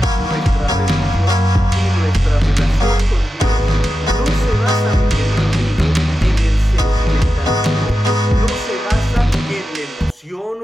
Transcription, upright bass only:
X:1
M:4/4
L:1/16
Q:"Swing 16ths" 1/4=71
K:G#m
V:1 name="Upright bass" clef=bass
z2 F,,, F,,,2 F,,4- F,, F,,,4- F,,, z | G,,,2 D,, G,,,2 G,,3 G,,,3 D,,2 G,,,3- | G,,,2 D,, G,,,2 G,,3 z2 G,,, F,,, z3 D,, |]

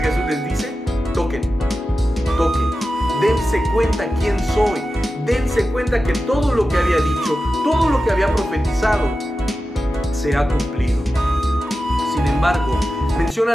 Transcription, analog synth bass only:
X:1
M:4/4
L:1/16
Q:"Swing 16ths" 1/4=108
K:C#dor
V:1 name="Analog synth bass" clef=bass
F,,, z2 G,,, z2 F,,,2 z2 F,,,2 z G,,, A,,, B,,, | C,,2 C,, z2 B,,, z C,, B,,,2 z C,, z C,, F,,, E,,, | F,,, z2 G,,, z2 F,,,2 z2 F,,,2 z G,,, A,,, B,,, | C,,2 C,, z2 B,,, z C,, B,,,2 z C,, z C,, F,,, E,,, |
F,,, z2 G,,, z2 F,,,2 z2 F,,,2 z G,,, A,,, B,,, | C,,2 C,, z2 B,,, z C,, B,,,2 z C,, z C,, F,,, z |]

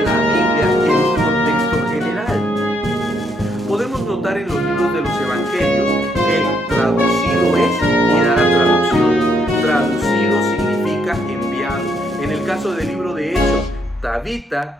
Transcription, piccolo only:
X:1
M:2/4
L:1/8
Q:1/4=108
K:Db
V:1 name="Piccolo"
b3 c' | b3 g | a4- | a2 z2 |
f2 a2 | d'2 c'2 | b d'2 c' | b2 a2 |
e2 g2 | b3 c' | d'4- | d'3 z |
d' z3 |]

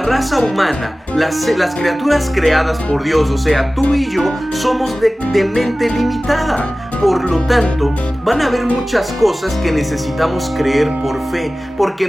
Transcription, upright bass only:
X:1
M:3/4
L:1/8
Q:"Swing" 1/4=174
K:Cm
V:1 name="Upright bass" clef=bass
G,,,2 D,,2 E,,2 | F,,6 | C,,6 | C,,6 |
G,,,6 | A,,,2 B,,,2 A,,,2 | G,,,2 ^A,,,2 =B,,,2 | C,,6 |
G,,,6 | C,,6- | C,,6 |]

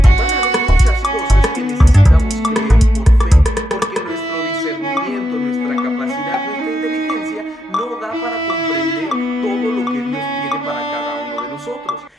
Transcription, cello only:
X:1
M:4/4
L:1/16
Q:"Swing 16ths" 1/4=119
K:D
V:1 name="Cello"
F8 C4 B,3 D | A,12 z4 | E6 C2 B,8 | C4 ^D8 z4 |
E8 B,8 | C4 D8 z4 |]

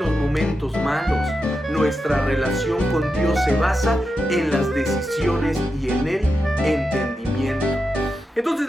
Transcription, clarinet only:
X:1
M:3/4
L:1/8
Q:"Swing" 1/4=174
K:G
V:1 name="Clarinet"
^c2 z2 e =f | f e d ^c =c ^c | d c B A B d | _e f (3e d B A _B |
B D G c B _B | A D z4 | z d e2 d z | z d e2 d z |]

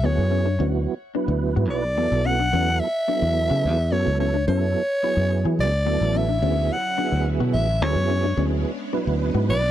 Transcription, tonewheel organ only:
X:1
M:7/8
L:1/16
Q:1/4=108
K:Bdor
V:1 name="Tonewheel organ"
[F,B,EG]4 [F,B,EF]2 z2 [F,B,EB]4- [F,B,EB] z | [F,B,EA]4 [F,B,EA]2 z2 [F,B,EA]4- [F,B,EA] z | [F,B,EA]4 [F,B,EA]2 z2 [F,B,EG]4- [F,B,EG] z | [F,B,EA]4 [F,B,EG]2 z2 [F,B,EG]4- [F,B,EG] z |
[F,B,EG]4 [F,B,EG]2 z2 [F,B,EB]4- [F,B,EB] z |]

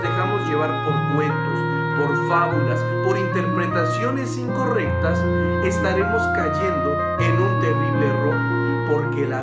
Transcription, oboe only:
X:1
M:6/8
L:1/8
Q:3/8=51
K:Bbm
V:1 name="Oboe"
A3 B3 | c2 d e z c- | c3 f e2 | d2 c B2 z |]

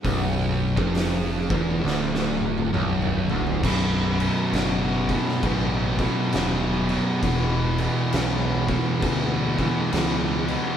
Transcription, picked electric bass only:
X:1
M:4/4
L:1/16
Q:"Swing" 1/4=67
K:Bm
V:1 name="Picked electric bass" clef=bass
B,,,,3 ^E,,,3 =E,,,2 D,,,4 B,,,,2 D,,,2 | B,,,,4 F,,,4 A,,,4 ^D,,,4 | E,,,4 B,,,4 D,,4 C,,4 |]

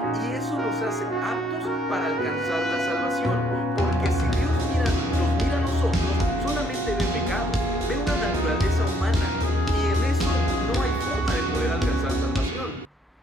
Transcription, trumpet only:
X:1
M:4/4
L:1/8
Q:1/4=112
K:Ebm
V:1 name="Trumpet"
E z B A G2 B2 | c6 z2 | z8 | z6 F E- |
E z B A3 A2 | G6 z2 |]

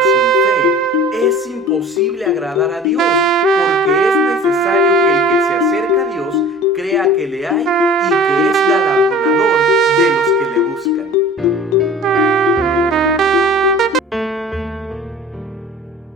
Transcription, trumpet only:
X:1
M:4/4
L:1/16
Q:"Swing 16ths" 1/4=103
K:Eb
V:1 name="Trumpet"
c8- c2 z6 | z4 F3 G3 G4 F2- | F12 z4 | z4 F3 G3 G4 B2- |
B8- B2 z6 | z2 G4 F2 E2 G4 B c |]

